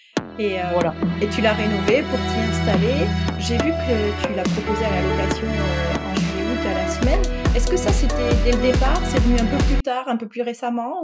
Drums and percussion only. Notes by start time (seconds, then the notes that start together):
0.17 kick
0.81 kick
1.03 snare
1.88 kick
2.74 snare
3.28 kick
3.60 kick
4.24 kick
4.45 snare
5.31 kick
5.95 kick
6.17 snare
7.03 kick, snare
7.14 cross-stick
7.24 closed hi-hat
7.45 kick, cross-stick, snare
7.67 closed hi-hat
7.88 kick, snare
8.10 cross-stick, closed hi-hat
8.31 kick, snare
8.53 cross-stick, closed hi-hat
8.74 kick, snare
8.86 cross-stick
8.95 closed hi-hat
9.17 kick, cross-stick, snare
9.38 closed hi-hat
9.60 kick, snare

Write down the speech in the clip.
Et, Voilà. et tu l'as rénové pour t'y installer. J'ai vu que tu l'as proposé à la location, en juillet-août à la semaine. Est-ce que ça, c'était dès le départ? C'est venu un peu plus tard, un peu plus récemment?